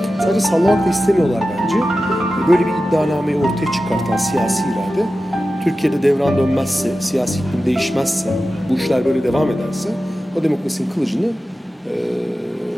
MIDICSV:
0, 0, Header, 1, 2, 480
1, 0, Start_track
1, 0, Key_signature, -1, "minor"
1, 0, Tempo, 925926
1, 370, Time_signature, 3, 2, 24, 8
1, 2282, Tempo, 956938
1, 3722, Tempo, 1018676
1, 4202, Tempo, 1079137
1, 4682, Tempo, 1138520
1, 6094, End_track
2, 0, Start_track
2, 0, Title_t, "Felt piano"
2, 0, Program_c, 0, 0
2, 0, Control_c, 0, 64, 127
2, 0, Note_on_c, 0, 38, 67
2, 0, Note_on_c, 0, 45, 49
2, 0, Note_on_c, 0, 53, 52
2, 0, Note_on_c, 0, 57, 54
2, 0, Note_on_c, 0, 69, 53
2, 0, Note_on_c, 0, 72, 81
2, 0, Note_on_c, 0, 74, 86
2, 0, Note_on_c, 0, 76, 87
2, 99, Note_on_c, 0, 77, 85
2, 114, Note_off_c, 0, 74, 0
2, 116, Note_off_c, 0, 69, 0
2, 116, Note_on_c, 0, 69, 55
2, 230, Note_on_c, 0, 81, 86
2, 236, Note_off_c, 0, 77, 0
2, 271, Note_off_c, 0, 57, 0
2, 337, Note_off_c, 0, 38, 0
2, 339, Note_on_c, 0, 36, 67
2, 352, Note_on_c, 0, 79, 90
2, 361, Note_off_c, 0, 81, 0
2, 365, Note_off_c, 0, 69, 0
2, 379, Control_c, 0, 64, 0
2, 382, Note_off_c, 0, 53, 0
2, 383, Note_off_c, 0, 45, 0
2, 384, Note_off_c, 0, 72, 0
2, 384, Note_off_c, 0, 76, 0
2, 447, Control_c, 0, 64, 127
2, 613, Note_on_c, 0, 48, 48
2, 732, Note_on_c, 0, 81, 86
2, 739, Note_off_c, 0, 79, 0
2, 819, Note_off_c, 0, 81, 0
2, 819, Note_on_c, 0, 82, 85
2, 850, Note_on_c, 0, 52, 52
2, 886, Note_off_c, 0, 82, 0
2, 888, Note_on_c, 0, 84, 70
2, 941, Note_on_c, 0, 86, 66
2, 942, Note_off_c, 0, 84, 0
2, 984, Note_on_c, 0, 89, 71
2, 988, Note_off_c, 0, 48, 0
2, 988, Note_off_c, 0, 86, 0
2, 1020, Note_on_c, 0, 88, 69
2, 1027, Note_off_c, 0, 89, 0
2, 1051, Note_on_c, 0, 89, 72
2, 1065, Note_off_c, 0, 88, 0
2, 1087, Note_on_c, 0, 69, 52
2, 1096, Note_on_c, 0, 88, 69
2, 1102, Note_off_c, 0, 89, 0
2, 1143, Note_on_c, 0, 86, 72
2, 1150, Note_off_c, 0, 88, 0
2, 1198, Note_on_c, 0, 84, 67
2, 1201, Note_off_c, 0, 86, 0
2, 1229, Note_off_c, 0, 52, 0
2, 1252, Note_on_c, 0, 82, 67
2, 1258, Note_off_c, 0, 84, 0
2, 1307, Note_on_c, 0, 81, 87
2, 1315, Note_off_c, 0, 82, 0
2, 1322, Note_on_c, 0, 57, 53
2, 1468, Note_off_c, 0, 69, 0
2, 1563, Note_on_c, 0, 69, 52
2, 1707, Note_off_c, 0, 57, 0
2, 1766, Note_off_c, 0, 36, 0
2, 1768, Note_on_c, 0, 34, 60
2, 1783, Note_on_c, 0, 82, 91
2, 1795, Note_off_c, 0, 81, 0
2, 1802, Note_off_c, 0, 69, 0
2, 1811, Control_c, 0, 64, 0
2, 1894, Control_c, 0, 64, 127
2, 1898, Note_on_c, 0, 84, 84
2, 1912, Note_off_c, 0, 82, 0
2, 2029, Note_off_c, 0, 84, 0
2, 2030, Note_on_c, 0, 82, 86
2, 2046, Note_on_c, 0, 46, 45
2, 2136, Note_on_c, 0, 79, 81
2, 2155, Note_off_c, 0, 82, 0
2, 2266, Note_on_c, 0, 81, 87
2, 2269, Note_off_c, 0, 79, 0
2, 2285, Note_on_c, 0, 55, 45
2, 2426, Note_off_c, 0, 46, 0
2, 2528, Note_on_c, 0, 67, 48
2, 2664, Note_off_c, 0, 55, 0
2, 2747, Note_on_c, 0, 79, 76
2, 2750, Note_off_c, 0, 81, 0
2, 2764, Note_on_c, 0, 62, 48
2, 2905, Note_off_c, 0, 67, 0
2, 2989, Note_off_c, 0, 79, 0
2, 2998, Note_on_c, 0, 67, 45
2, 3139, Note_off_c, 0, 62, 0
2, 3194, Note_off_c, 0, 34, 0
2, 3208, Note_on_c, 0, 31, 53
2, 3220, Note_on_c, 0, 74, 89
2, 3233, Note_off_c, 0, 67, 0
2, 3238, Control_c, 0, 64, 0
2, 3330, Control_c, 0, 64, 127
2, 3472, Note_on_c, 0, 62, 40
2, 3474, Note_on_c, 0, 67, 45
2, 3694, Note_off_c, 0, 31, 0
2, 3700, Note_off_c, 0, 62, 0
2, 3701, Note_off_c, 0, 67, 0
2, 3722, Note_on_c, 0, 31, 50
2, 3728, Control_c, 0, 64, 0
2, 3799, Control_c, 0, 64, 127
2, 3950, Note_on_c, 0, 76, 74
2, 3954, Note_off_c, 0, 74, 0
2, 3964, Note_on_c, 0, 64, 35
2, 3966, Note_on_c, 0, 67, 41
2, 4185, Note_off_c, 0, 64, 0
2, 4186, Note_off_c, 0, 67, 0
2, 4187, Note_off_c, 0, 31, 0
2, 4193, Note_on_c, 0, 73, 69
2, 4197, Note_off_c, 0, 76, 0
2, 4205, Note_on_c, 0, 33, 48
2, 4208, Control_c, 0, 64, 0
2, 4295, Control_c, 0, 64, 127
2, 4424, Note_on_c, 0, 70, 59
2, 4432, Note_off_c, 0, 73, 0
2, 4436, Note_on_c, 0, 67, 38
2, 4437, Note_on_c, 0, 64, 35
2, 4540, Note_on_c, 0, 73, 63
2, 4551, Note_off_c, 0, 70, 0
2, 4641, Note_on_c, 0, 38, 44
2, 4664, Note_off_c, 0, 64, 0
2, 4664, Note_off_c, 0, 67, 0
2, 4666, Note_on_c, 0, 57, 32
2, 4668, Note_on_c, 0, 74, 65
2, 4669, Note_off_c, 0, 33, 0
2, 4673, Note_off_c, 0, 73, 0
2, 4673, Note_on_c, 0, 62, 34
2, 4680, Note_on_c, 0, 65, 34
2, 4688, Control_c, 0, 64, 0
2, 4765, Control_c, 0, 64, 127
2, 5628, Note_off_c, 0, 74, 0
2, 6088, Note_off_c, 0, 38, 0
2, 6094, Note_off_c, 0, 57, 0
2, 6094, Note_off_c, 0, 62, 0
2, 6094, Note_off_c, 0, 65, 0
2, 6094, End_track
0, 0, End_of_file